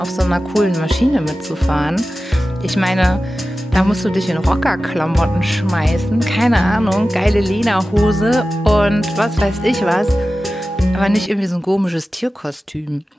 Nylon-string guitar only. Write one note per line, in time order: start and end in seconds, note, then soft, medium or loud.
0.00 3.00 F#3 medium
0.00 0.20 C#4 medium
0.00 0.54 E4 medium
0.20 0.90 C#4 medium
0.55 1.95 E4 medium
0.90 1.61 C#4 medium
1.26 4.08 A#4 medium
1.61 2.70 C#4 medium
1.96 2.39 E4 medium
2.32 5.14 B2 medium
2.67 3.37 D#4 medium
3.03 4.42 C#4 medium
3.38 4.79 D#4 medium
3.73 6.55 F#3 medium
4.08 5.21 A#4 medium
4.44 5.21 C#4 medium
4.79 5.49 D#4 medium
5.14 7.97 G#2 medium
5.50 6.19 D#4 medium
5.84 7.25 B3 medium
6.20 7.60 D#4 medium
6.55 8.04 F#3 medium
6.90 8.70 B4 medium
7.25 8.67 B3 medium
7.61 8.04 D#4 medium
7.96 10.82 E3 medium
8.32 9.01 G#4 medium
8.67 10.08 C#4 medium
9.02 10.43 G#4 medium
9.38 10.79 G#3 medium
9.73 10.86 B4 medium
10.09 11.26 C#4 medium
10.44 10.86 G#4 medium
10.79 11.26 F#3 medium
11.15 11.26 E4 medium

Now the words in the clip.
auf so einer coolen Maschine mitzufahren. Ich meine, da musst du dich in Rockerklamotten schmeißen, keine Ahnung, geile Lederhose und was weiß ich was, aber nicht irgendwie so ein komisches Tierkostüm.